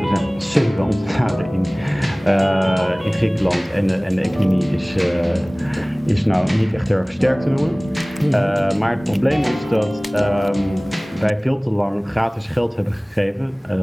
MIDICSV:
0, 0, Header, 1, 5, 480
1, 0, Start_track
1, 0, Key_signature, 3, "major"
1, 0, Tempo, 740741
1, 830, Time_signature, 4, 2, 24, 8
1, 7322, End_track
2, 0, Start_track
2, 0, Title_t, "Clean electric guitar"
2, 0, Program_c, 0, 27
2, 24, Note_on_c, 0, 71, 68
2, 118, Note_off_c, 0, 71, 0
2, 118, Note_on_c, 0, 73, 80
2, 271, Note_off_c, 0, 73, 0
2, 271, Note_on_c, 0, 71, 78
2, 362, Note_off_c, 0, 71, 0
2, 362, Note_on_c, 0, 70, 81
2, 512, Note_off_c, 0, 70, 0
2, 512, Note_on_c, 0, 69, 66
2, 820, Note_off_c, 0, 69, 0
2, 1472, Note_on_c, 0, 66, 68
2, 1552, Note_off_c, 0, 66, 0
2, 1560, Note_on_c, 0, 68, 71
2, 1697, Note_off_c, 0, 68, 0
2, 1714, Note_on_c, 0, 69, 83
2, 1802, Note_off_c, 0, 69, 0
2, 1802, Note_on_c, 0, 71, 82
2, 1938, Note_off_c, 0, 71, 0
2, 1950, Note_on_c, 0, 73, 73
2, 2639, Note_off_c, 0, 73, 0
2, 6033, Note_on_c, 0, 66, 70
2, 6113, Note_off_c, 0, 66, 0
2, 6121, Note_on_c, 0, 69, 89
2, 6275, Note_off_c, 0, 69, 0
2, 6275, Note_on_c, 0, 67, 69
2, 6582, Note_off_c, 0, 67, 0
2, 7322, End_track
3, 0, Start_track
3, 0, Title_t, "Tine electric piano"
3, 0, Program_c, 1, 4
3, 0, Control_c, 1, 64, 127
3, 0, Note_on_c, 1, 56, 77
3, 0, Note_on_c, 1, 61, 70
3, 0, Note_on_c, 1, 66, 66
3, 0, Note_on_c, 1, 71, 69
3, 0, Note_on_c, 1, 76, 81
3, 318, Note_off_c, 1, 56, 0
3, 325, Note_off_c, 1, 61, 0
3, 329, Note_off_c, 1, 66, 0
3, 336, Note_off_c, 1, 71, 0
3, 349, Note_on_c, 1, 57, 73
3, 356, Note_on_c, 1, 62, 65
3, 359, Control_c, 1, 64, 0
3, 362, Note_on_c, 1, 67, 67
3, 363, Note_off_c, 1, 76, 0
3, 367, Note_on_c, 1, 72, 62
3, 373, Note_on_c, 1, 76, 83
3, 460, Control_c, 1, 64, 127
3, 815, Note_on_c, 1, 56, 71
3, 827, Note_on_c, 1, 61, 68
3, 830, Note_off_c, 1, 57, 0
3, 833, Note_off_c, 1, 62, 0
3, 836, Note_off_c, 1, 67, 0
3, 838, Control_c, 1, 64, 0
3, 839, Note_off_c, 1, 72, 0
3, 841, Note_on_c, 1, 66, 73
3, 842, Note_off_c, 1, 76, 0
3, 851, Note_on_c, 1, 71, 69
3, 864, Note_on_c, 1, 75, 69
3, 900, Note_off_c, 1, 75, 0
3, 906, Note_on_c, 1, 76, 75
3, 948, Control_c, 1, 64, 127
3, 2717, Note_off_c, 1, 56, 0
3, 2723, Note_off_c, 1, 61, 0
3, 2730, Note_off_c, 1, 66, 0
3, 2735, Note_off_c, 1, 71, 0
3, 2736, Note_on_c, 1, 54, 76
3, 2748, Note_on_c, 1, 59, 76
3, 2759, Control_c, 1, 64, 0
3, 2759, Note_on_c, 1, 64, 70
3, 2762, Note_off_c, 1, 76, 0
3, 2772, Note_on_c, 1, 69, 67
3, 2785, Note_on_c, 1, 73, 63
3, 2820, Note_off_c, 1, 73, 0
3, 2825, Note_on_c, 1, 74, 85
3, 2870, Control_c, 1, 64, 127
3, 4637, Note_off_c, 1, 54, 0
3, 4643, Note_off_c, 1, 59, 0
3, 4649, Note_off_c, 1, 64, 0
3, 4655, Note_off_c, 1, 69, 0
3, 4659, Note_on_c, 1, 54, 72
3, 4670, Note_on_c, 1, 59, 71
3, 4678, Control_c, 1, 64, 0
3, 4681, Note_on_c, 1, 64, 69
3, 4682, Note_off_c, 1, 74, 0
3, 4695, Note_on_c, 1, 69, 72
3, 4706, Note_on_c, 1, 74, 85
3, 4792, Control_c, 1, 64, 127
3, 6079, Note_off_c, 1, 54, 0
3, 6084, Note_off_c, 1, 59, 0
3, 6090, Note_off_c, 1, 64, 0
3, 6096, Note_off_c, 1, 69, 0
3, 6102, Note_off_c, 1, 74, 0
3, 6115, Note_on_c, 1, 57, 74
3, 6118, Control_c, 1, 64, 0
3, 6120, Note_on_c, 1, 62, 71
3, 6125, Note_on_c, 1, 67, 70
3, 6132, Note_on_c, 1, 72, 72
3, 6137, Note_on_c, 1, 77, 89
3, 6248, Control_c, 1, 64, 127
3, 6579, Note_on_c, 1, 56, 77
3, 6590, Note_on_c, 1, 61, 76
3, 6593, Note_off_c, 1, 57, 0
3, 6595, Note_off_c, 1, 62, 0
3, 6597, Control_c, 1, 64, 0
3, 6598, Note_off_c, 1, 67, 0
3, 6601, Note_off_c, 1, 72, 0
3, 6603, Note_off_c, 1, 77, 0
3, 6603, Note_on_c, 1, 66, 67
3, 6615, Note_on_c, 1, 71, 66
3, 6627, Note_on_c, 1, 76, 90
3, 6704, Control_c, 1, 64, 127
3, 7322, Note_off_c, 1, 56, 0
3, 7322, Note_off_c, 1, 61, 0
3, 7322, Note_off_c, 1, 66, 0
3, 7322, Note_off_c, 1, 71, 0
3, 7322, Note_off_c, 1, 76, 0
3, 7322, End_track
4, 0, Start_track
4, 0, Title_t, "Analog synth bass"
4, 0, Program_c, 2, 38
4, 0, Note_on_c, 2, 30, 87
4, 329, Note_off_c, 2, 30, 0
4, 359, Note_on_c, 2, 34, 98
4, 557, Note_off_c, 2, 34, 0
4, 746, Note_on_c, 2, 32, 87
4, 820, Note_off_c, 2, 32, 0
4, 833, Note_on_c, 2, 33, 112
4, 1159, Note_off_c, 2, 33, 0
4, 1220, Note_on_c, 2, 33, 47
4, 1256, Note_off_c, 2, 33, 0
4, 1558, Note_on_c, 2, 33, 49
4, 1616, Note_off_c, 2, 33, 0
4, 1706, Note_on_c, 2, 33, 89
4, 2247, Note_off_c, 2, 33, 0
4, 2754, Note_on_c, 2, 38, 102
4, 3079, Note_off_c, 2, 38, 0
4, 3140, Note_on_c, 2, 38, 43
4, 3176, Note_off_c, 2, 38, 0
4, 3483, Note_on_c, 2, 38, 49
4, 3539, Note_off_c, 2, 38, 0
4, 3629, Note_on_c, 2, 38, 90
4, 4200, Note_on_c, 2, 36, 84
4, 4209, Note_off_c, 2, 38, 0
4, 4397, Note_off_c, 2, 36, 0
4, 4588, Note_on_c, 2, 30, 92
4, 4660, Note_off_c, 2, 30, 0
4, 4675, Note_on_c, 2, 31, 101
4, 5000, Note_off_c, 2, 31, 0
4, 5062, Note_on_c, 2, 31, 46
4, 5097, Note_off_c, 2, 31, 0
4, 5405, Note_on_c, 2, 31, 46
4, 5461, Note_off_c, 2, 31, 0
4, 5553, Note_on_c, 2, 31, 95
4, 6123, Note_on_c, 2, 29, 93
4, 6132, Note_off_c, 2, 31, 0
4, 6520, Note_off_c, 2, 29, 0
4, 6594, Note_on_c, 2, 28, 117
4, 6919, Note_off_c, 2, 28, 0
4, 6982, Note_on_c, 2, 30, 47
4, 7018, Note_off_c, 2, 30, 0
4, 7322, End_track
5, 0, Start_track
5, 0, Title_t, "Drums"
5, 102, Note_on_c, 9, 42, 57
5, 109, Note_on_c, 9, 36, 84
5, 114, Note_on_c, 9, 62, 29
5, 114, Note_on_c, 9, 63, 62
5, 167, Note_off_c, 9, 42, 0
5, 174, Note_off_c, 9, 36, 0
5, 179, Note_off_c, 9, 62, 0
5, 179, Note_off_c, 9, 63, 0
5, 264, Note_on_c, 9, 42, 35
5, 268, Note_on_c, 9, 38, 37
5, 329, Note_off_c, 9, 42, 0
5, 333, Note_off_c, 9, 38, 0
5, 347, Note_on_c, 9, 62, 31
5, 352, Note_on_c, 9, 42, 87
5, 364, Note_on_c, 9, 39, 92
5, 366, Note_on_c, 9, 38, 123
5, 412, Note_off_c, 9, 62, 0
5, 417, Note_off_c, 9, 42, 0
5, 429, Note_off_c, 9, 39, 0
5, 431, Note_off_c, 9, 38, 0
5, 503, Note_on_c, 9, 63, 60
5, 503, Note_on_c, 9, 64, 55
5, 504, Note_on_c, 9, 36, 89
5, 568, Note_off_c, 9, 63, 0
5, 568, Note_off_c, 9, 64, 0
5, 569, Note_off_c, 9, 36, 0
5, 596, Note_on_c, 9, 42, 65
5, 661, Note_off_c, 9, 42, 0
5, 739, Note_on_c, 9, 42, 33
5, 804, Note_off_c, 9, 42, 0
5, 828, Note_on_c, 9, 36, 105
5, 834, Note_on_c, 9, 42, 87
5, 840, Note_on_c, 9, 62, 31
5, 893, Note_off_c, 9, 36, 0
5, 899, Note_off_c, 9, 42, 0
5, 905, Note_off_c, 9, 62, 0
5, 1062, Note_on_c, 9, 62, 29
5, 1062, Note_on_c, 9, 63, 63
5, 1068, Note_on_c, 9, 42, 63
5, 1078, Note_on_c, 9, 36, 88
5, 1080, Note_on_c, 9, 38, 34
5, 1127, Note_off_c, 9, 62, 0
5, 1127, Note_off_c, 9, 63, 0
5, 1133, Note_off_c, 9, 42, 0
5, 1143, Note_off_c, 9, 36, 0
5, 1145, Note_off_c, 9, 38, 0
5, 1215, Note_on_c, 9, 36, 77
5, 1216, Note_on_c, 9, 42, 33
5, 1229, Note_on_c, 9, 63, 46
5, 1280, Note_off_c, 9, 36, 0
5, 1281, Note_off_c, 9, 42, 0
5, 1294, Note_off_c, 9, 63, 0
5, 1308, Note_on_c, 9, 42, 74
5, 1316, Note_on_c, 9, 39, 82
5, 1319, Note_on_c, 9, 38, 107
5, 1373, Note_off_c, 9, 42, 0
5, 1381, Note_off_c, 9, 39, 0
5, 1384, Note_off_c, 9, 38, 0
5, 1463, Note_on_c, 9, 63, 73
5, 1469, Note_on_c, 9, 38, 32
5, 1527, Note_off_c, 9, 63, 0
5, 1534, Note_off_c, 9, 38, 0
5, 1550, Note_on_c, 9, 42, 58
5, 1559, Note_on_c, 9, 64, 71
5, 1615, Note_off_c, 9, 42, 0
5, 1624, Note_off_c, 9, 64, 0
5, 1696, Note_on_c, 9, 42, 35
5, 1706, Note_on_c, 9, 64, 70
5, 1761, Note_off_c, 9, 42, 0
5, 1771, Note_off_c, 9, 64, 0
5, 1793, Note_on_c, 9, 42, 83
5, 1801, Note_on_c, 9, 62, 32
5, 1858, Note_off_c, 9, 42, 0
5, 1865, Note_off_c, 9, 62, 0
5, 2026, Note_on_c, 9, 42, 57
5, 2038, Note_on_c, 9, 62, 30
5, 2038, Note_on_c, 9, 63, 60
5, 2091, Note_off_c, 9, 42, 0
5, 2103, Note_off_c, 9, 62, 0
5, 2103, Note_off_c, 9, 63, 0
5, 2173, Note_on_c, 9, 36, 94
5, 2185, Note_on_c, 9, 42, 36
5, 2189, Note_on_c, 9, 38, 34
5, 2237, Note_off_c, 9, 36, 0
5, 2250, Note_off_c, 9, 42, 0
5, 2254, Note_off_c, 9, 38, 0
5, 2272, Note_on_c, 9, 42, 93
5, 2274, Note_on_c, 9, 62, 30
5, 2284, Note_on_c, 9, 39, 95
5, 2286, Note_on_c, 9, 38, 113
5, 2336, Note_off_c, 9, 42, 0
5, 2338, Note_off_c, 9, 62, 0
5, 2348, Note_off_c, 9, 39, 0
5, 2351, Note_off_c, 9, 38, 0
5, 2427, Note_on_c, 9, 63, 58
5, 2427, Note_on_c, 9, 64, 59
5, 2492, Note_off_c, 9, 63, 0
5, 2492, Note_off_c, 9, 64, 0
5, 2513, Note_on_c, 9, 62, 32
5, 2520, Note_on_c, 9, 42, 69
5, 2577, Note_off_c, 9, 62, 0
5, 2585, Note_off_c, 9, 42, 0
5, 2659, Note_on_c, 9, 42, 31
5, 2724, Note_off_c, 9, 42, 0
5, 2748, Note_on_c, 9, 36, 107
5, 2751, Note_on_c, 9, 42, 88
5, 2767, Note_on_c, 9, 62, 30
5, 2813, Note_off_c, 9, 36, 0
5, 2816, Note_off_c, 9, 42, 0
5, 2831, Note_off_c, 9, 62, 0
5, 2981, Note_on_c, 9, 62, 31
5, 2981, Note_on_c, 9, 63, 58
5, 2988, Note_on_c, 9, 42, 66
5, 3000, Note_on_c, 9, 38, 33
5, 3046, Note_off_c, 9, 62, 0
5, 3046, Note_off_c, 9, 63, 0
5, 3053, Note_off_c, 9, 42, 0
5, 3065, Note_off_c, 9, 38, 0
5, 3136, Note_on_c, 9, 36, 81
5, 3136, Note_on_c, 9, 42, 32
5, 3146, Note_on_c, 9, 63, 47
5, 3200, Note_off_c, 9, 36, 0
5, 3201, Note_off_c, 9, 42, 0
5, 3211, Note_off_c, 9, 63, 0
5, 3229, Note_on_c, 9, 42, 84
5, 3238, Note_on_c, 9, 39, 86
5, 3238, Note_on_c, 9, 62, 30
5, 3240, Note_on_c, 9, 38, 114
5, 3294, Note_off_c, 9, 42, 0
5, 3303, Note_off_c, 9, 39, 0
5, 3303, Note_off_c, 9, 62, 0
5, 3305, Note_off_c, 9, 38, 0
5, 3387, Note_on_c, 9, 63, 75
5, 3391, Note_on_c, 9, 38, 31
5, 3451, Note_off_c, 9, 63, 0
5, 3456, Note_off_c, 9, 38, 0
5, 3470, Note_on_c, 9, 42, 64
5, 3479, Note_on_c, 9, 64, 64
5, 3535, Note_off_c, 9, 42, 0
5, 3544, Note_off_c, 9, 64, 0
5, 3621, Note_on_c, 9, 42, 33
5, 3628, Note_on_c, 9, 64, 64
5, 3686, Note_off_c, 9, 42, 0
5, 3693, Note_off_c, 9, 64, 0
5, 3717, Note_on_c, 9, 42, 86
5, 3723, Note_on_c, 9, 62, 31
5, 3782, Note_off_c, 9, 42, 0
5, 3788, Note_off_c, 9, 62, 0
5, 3946, Note_on_c, 9, 42, 53
5, 3952, Note_on_c, 9, 36, 89
5, 3961, Note_on_c, 9, 62, 32
5, 3961, Note_on_c, 9, 63, 65
5, 4010, Note_off_c, 9, 42, 0
5, 4017, Note_off_c, 9, 36, 0
5, 4026, Note_off_c, 9, 62, 0
5, 4026, Note_off_c, 9, 63, 0
5, 4108, Note_on_c, 9, 42, 33
5, 4112, Note_on_c, 9, 38, 34
5, 4173, Note_off_c, 9, 42, 0
5, 4177, Note_off_c, 9, 38, 0
5, 4193, Note_on_c, 9, 42, 97
5, 4195, Note_on_c, 9, 62, 27
5, 4205, Note_on_c, 9, 39, 93
5, 4207, Note_on_c, 9, 38, 118
5, 4258, Note_off_c, 9, 42, 0
5, 4260, Note_off_c, 9, 62, 0
5, 4269, Note_off_c, 9, 39, 0
5, 4272, Note_off_c, 9, 38, 0
5, 4347, Note_on_c, 9, 63, 57
5, 4347, Note_on_c, 9, 64, 54
5, 4348, Note_on_c, 9, 36, 88
5, 4412, Note_off_c, 9, 36, 0
5, 4412, Note_off_c, 9, 63, 0
5, 4412, Note_off_c, 9, 64, 0
5, 4428, Note_on_c, 9, 62, 31
5, 4444, Note_on_c, 9, 42, 61
5, 4493, Note_off_c, 9, 62, 0
5, 4509, Note_off_c, 9, 42, 0
5, 4581, Note_on_c, 9, 42, 34
5, 4646, Note_off_c, 9, 42, 0
5, 4670, Note_on_c, 9, 36, 119
5, 4674, Note_on_c, 9, 42, 82
5, 4680, Note_on_c, 9, 62, 33
5, 4735, Note_off_c, 9, 36, 0
5, 4738, Note_off_c, 9, 42, 0
5, 4745, Note_off_c, 9, 62, 0
5, 4899, Note_on_c, 9, 62, 27
5, 4899, Note_on_c, 9, 63, 62
5, 4911, Note_on_c, 9, 42, 64
5, 4920, Note_on_c, 9, 36, 82
5, 4923, Note_on_c, 9, 38, 31
5, 4964, Note_off_c, 9, 62, 0
5, 4964, Note_off_c, 9, 63, 0
5, 4976, Note_off_c, 9, 42, 0
5, 4985, Note_off_c, 9, 36, 0
5, 4987, Note_off_c, 9, 38, 0
5, 5057, Note_on_c, 9, 36, 77
5, 5057, Note_on_c, 9, 42, 31
5, 5062, Note_on_c, 9, 63, 49
5, 5121, Note_off_c, 9, 36, 0
5, 5121, Note_off_c, 9, 42, 0
5, 5126, Note_off_c, 9, 63, 0
5, 5148, Note_on_c, 9, 62, 30
5, 5151, Note_on_c, 9, 42, 82
5, 5160, Note_on_c, 9, 39, 91
5, 5162, Note_on_c, 9, 38, 112
5, 5213, Note_off_c, 9, 62, 0
5, 5216, Note_off_c, 9, 42, 0
5, 5225, Note_off_c, 9, 39, 0
5, 5227, Note_off_c, 9, 38, 0
5, 5297, Note_on_c, 9, 63, 71
5, 5315, Note_on_c, 9, 38, 34
5, 5362, Note_off_c, 9, 63, 0
5, 5379, Note_off_c, 9, 38, 0
5, 5391, Note_on_c, 9, 42, 58
5, 5394, Note_on_c, 9, 62, 32
5, 5394, Note_on_c, 9, 64, 69
5, 5456, Note_off_c, 9, 42, 0
5, 5459, Note_off_c, 9, 62, 0
5, 5459, Note_off_c, 9, 64, 0
5, 5543, Note_on_c, 9, 64, 66
5, 5546, Note_on_c, 9, 42, 36
5, 5608, Note_off_c, 9, 64, 0
5, 5611, Note_off_c, 9, 42, 0
5, 5635, Note_on_c, 9, 62, 32
5, 5641, Note_on_c, 9, 42, 88
5, 5699, Note_off_c, 9, 62, 0
5, 5706, Note_off_c, 9, 42, 0
5, 5870, Note_on_c, 9, 42, 55
5, 5875, Note_on_c, 9, 62, 29
5, 5875, Note_on_c, 9, 63, 64
5, 5935, Note_off_c, 9, 42, 0
5, 5940, Note_off_c, 9, 62, 0
5, 5940, Note_off_c, 9, 63, 0
5, 6016, Note_on_c, 9, 36, 98
5, 6032, Note_on_c, 9, 42, 33
5, 6036, Note_on_c, 9, 38, 34
5, 6081, Note_off_c, 9, 36, 0
5, 6097, Note_off_c, 9, 42, 0
5, 6101, Note_off_c, 9, 38, 0
5, 6110, Note_on_c, 9, 62, 31
5, 6117, Note_on_c, 9, 42, 88
5, 6129, Note_on_c, 9, 39, 94
5, 6131, Note_on_c, 9, 38, 112
5, 6175, Note_off_c, 9, 62, 0
5, 6182, Note_off_c, 9, 42, 0
5, 6194, Note_off_c, 9, 39, 0
5, 6196, Note_off_c, 9, 38, 0
5, 6266, Note_on_c, 9, 63, 53
5, 6266, Note_on_c, 9, 64, 54
5, 6331, Note_off_c, 9, 63, 0
5, 6331, Note_off_c, 9, 64, 0
5, 6347, Note_on_c, 9, 62, 31
5, 6364, Note_on_c, 9, 42, 63
5, 6412, Note_off_c, 9, 62, 0
5, 6429, Note_off_c, 9, 42, 0
5, 6504, Note_on_c, 9, 42, 31
5, 6568, Note_off_c, 9, 42, 0
5, 6590, Note_on_c, 9, 36, 115
5, 6592, Note_on_c, 9, 42, 82
5, 6599, Note_on_c, 9, 62, 29
5, 6655, Note_off_c, 9, 36, 0
5, 6657, Note_off_c, 9, 42, 0
5, 6664, Note_off_c, 9, 62, 0
5, 6819, Note_on_c, 9, 62, 33
5, 6819, Note_on_c, 9, 63, 65
5, 6831, Note_on_c, 9, 42, 68
5, 6841, Note_on_c, 9, 36, 92
5, 6843, Note_on_c, 9, 38, 30
5, 6884, Note_off_c, 9, 62, 0
5, 6884, Note_off_c, 9, 63, 0
5, 6896, Note_off_c, 9, 42, 0
5, 6906, Note_off_c, 9, 36, 0
5, 6908, Note_off_c, 9, 38, 0
5, 6977, Note_on_c, 9, 36, 82
5, 6978, Note_on_c, 9, 42, 33
5, 6983, Note_on_c, 9, 63, 44
5, 7042, Note_off_c, 9, 36, 0
5, 7043, Note_off_c, 9, 42, 0
5, 7048, Note_off_c, 9, 63, 0
5, 7070, Note_on_c, 9, 62, 30
5, 7071, Note_on_c, 9, 42, 76
5, 7080, Note_on_c, 9, 39, 81
5, 7083, Note_on_c, 9, 38, 111
5, 7135, Note_off_c, 9, 62, 0
5, 7136, Note_off_c, 9, 42, 0
5, 7145, Note_off_c, 9, 39, 0
5, 7147, Note_off_c, 9, 38, 0
5, 7216, Note_on_c, 9, 63, 68
5, 7235, Note_on_c, 9, 38, 32
5, 7281, Note_off_c, 9, 63, 0
5, 7300, Note_off_c, 9, 38, 0
5, 7322, End_track
0, 0, End_of_file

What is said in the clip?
Er zijn ontzettend veel ambtenaren in, uh, in Griekenland. En de, en de economie is, uh, is nou niet echt erg sterk te noemen. Mm. maar het probleem is dat um, wij veel te lang gratis geld hebben gegeven.